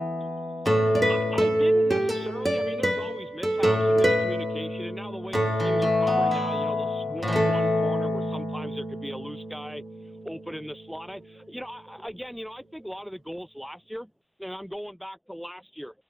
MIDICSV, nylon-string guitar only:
0, 0, Header, 1, 2, 480
1, 0, Start_track
1, 0, Tempo, 711744
1, 457, Time_signature, 4, 2, 24, 8
1, 937, Tempo, 739827
1, 1897, Tempo, 804290
1, 2857, Tempo, 883652
1, 3337, Tempo, 964630
1, 3817, Tempo, 1034483
1, 5737, Tempo, 1048951
1, 7771, End_track
2, 0, Start_track
2, 0, Title_t, "Nylon-string guitar"
2, 0, Program_c, 0, 24
2, 0, Note_on_c, 0, 64, 72
2, 191, Note_off_c, 0, 64, 0
2, 449, Note_on_c, 0, 69, 84
2, 638, Note_off_c, 0, 69, 0
2, 641, Note_on_c, 0, 74, 70
2, 685, Note_off_c, 0, 74, 0
2, 687, Note_on_c, 0, 71, 79
2, 930, Note_on_c, 0, 69, 98
2, 940, Note_off_c, 0, 71, 0
2, 1262, Note_off_c, 0, 69, 0
2, 1271, Note_on_c, 0, 67, 79
2, 1390, Note_off_c, 0, 67, 0
2, 1390, Note_on_c, 0, 69, 91
2, 1628, Note_on_c, 0, 74, 94
2, 1648, Note_off_c, 0, 69, 0
2, 1871, Note_off_c, 0, 74, 0
2, 1873, Note_on_c, 0, 71, 90
2, 2232, Note_on_c, 0, 69, 81
2, 2246, Note_off_c, 0, 71, 0
2, 2344, Note_off_c, 0, 69, 0
2, 2351, Note_on_c, 0, 69, 85
2, 2560, Note_off_c, 0, 69, 0
2, 2562, Note_on_c, 0, 74, 67
2, 2593, Note_off_c, 0, 74, 0
2, 2596, Note_on_c, 0, 71, 86
2, 3310, Note_off_c, 0, 71, 0
2, 3330, Note_on_c, 0, 69, 70
2, 4033, Note_off_c, 0, 69, 0
2, 4295, Note_on_c, 0, 69, 69
2, 5898, Note_off_c, 0, 69, 0
2, 7771, End_track
0, 0, End_of_file